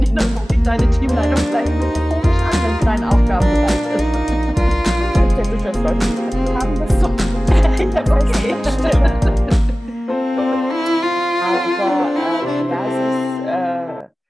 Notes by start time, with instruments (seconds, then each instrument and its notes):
Already playing: analog synth bass G#1
0.06 closed hi-hat
0.20 analog synth bass G#1, snare, clap, closed hi-hat
0.36 closed hi-hat
0.50 analog synth bass D2, cello A#3, kick, closed hi-hat
0.65 closed hi-hat
0.77 analog synth bass D#2, grand piano D#3 D#4 G4 A#4, kick, closed hi-hat
0.94 closed hi-hat
1.07 analog synth bass D#2, grand piano A#3 G4 C5, cello D4, closed hi-hat
1.23 closed hi-hat
1.37 snare, clap, closed hi-hat
1.51 grand piano D#4 G4 A#4, closed hi-hat
1.65 analog synth bass D#2, cello D#4, closed hi-hat
1.79 grand piano D#4 G4 C5, closed hi-hat
1.95 analog synth bass D#2, closed hi-hat
2.11 closed hi-hat
2.23 analog synth bass F2, grand piano D#4 G4 A#4, cello F4, kick, closed hi-hat
2.39 closed hi-hat
2.53 analog synth bass D#2, snare, clap, closed hi-hat
2.66 grand piano D#4 G4 A#4
2.82 analog synth bass G#1, cello A#3, kick, closed hi-hat
2.97 closed hi-hat
3.11 analog synth bass A#1, grand piano A#2 D4 F4 A#4, kick, closed hi-hat
3.27 closed hi-hat
3.40 analog synth bass A#1, cello D4, grand piano D4 F4 A#4, kick, closed hi-hat
3.56 closed hi-hat
3.69 snare, clap, closed hi-hat
3.84 grand piano D4 F4 A#4, closed hi-hat
3.99 analog synth bass A#1, cello D#4, closed hi-hat
4.13 grand piano F4 A#4 D5, closed hi-hat
4.28 analog synth bass A#1, closed hi-hat
4.43 closed hi-hat
4.57 analog synth bass C2, grand piano D4 F4 A#4, cello F4, kick, closed hi-hat
4.71 closed hi-hat
4.86 analog synth bass A#1, snare, clap, closed hi-hat
5.00 grand piano D4 F4 G4
5.14 analog synth bass F1, cello G#3, grand piano C4 F4 G#4, kick, closed hi-hat
5.30 closed hi-hat
5.44 closed hi-hat
5.59 closed hi-hat
5.73 analog synth bass F1, cello A#3, grand piano C4 F4 G#4, closed hi-hat
5.88 closed hi-hat
6.01 snare, clap, closed hi-hat
6.17 grand piano C4 F4 G4, closed hi-hat
6.32 analog synth bass F1, cello C4, closed hi-hat
6.45 grand piano C4 F4 G#4, closed hi-hat
6.61 analog synth bass F1, cello G#3, closed hi-hat
6.76 closed hi-hat
6.90 analog synth bass F1, cello A#3, grand piano C4 F4 G4, kick, closed hi-hat
7.04 closed hi-hat
7.19 analog synth bass F1, snare, clap, closed hi-hat
7.34 grand piano C4 F4 G#4
7.47 analog synth bass G#1, grand piano G#2 C4 D#4 G#4, cello C4, kick, closed hi-hat
7.63 closed hi-hat
7.77 cello A#3, closed hi-hat
7.92 closed hi-hat
8.06 analog synth bass G#1, cello G#3, grand piano C4 D#4 G#4, kick, closed hi-hat
8.21 closed hi-hat
8.34 snare, clap, closed hi-hat
8.49 grand piano C4 D#4 G#4, closed hi-hat
8.64 analog synth bass G#1, cello C4, closed hi-hat
8.78 grand piano C4 D#4 G#4, closed hi-hat
8.92 analog synth bass A#1, grand piano A#2 D4 F4 A#4, cello A#3, kick, closed hi-hat
9.08 closed hi-hat
9.21 analog synth bass A#1, grand piano D4 F4 G4, kick, closed hi-hat
9.37 closed hi-hat
9.51 kick, snare
9.83 cello A#3
10.08 grand piano C4 F4 A4 C5
10.12 cello C4
10.37 grand piano C4 F4 A4 D5
10.51 grand piano C4 F4 A4 C5
10.71 cello E4
11.02 cello F4
11.54 grand piano C4 F4 A4 C5
11.87 cello D4
11.99 grand piano C4 F4 A4 C5
12.16 cello E4
12.41 grand piano C3 C4 E4 G4 C5
12.46 cello D4
12.71 grand piano C4 E4 G4 C5
12.75 cello C4
12.85 grand piano C4 E4 G4 A4
13.88 grand piano E4 A4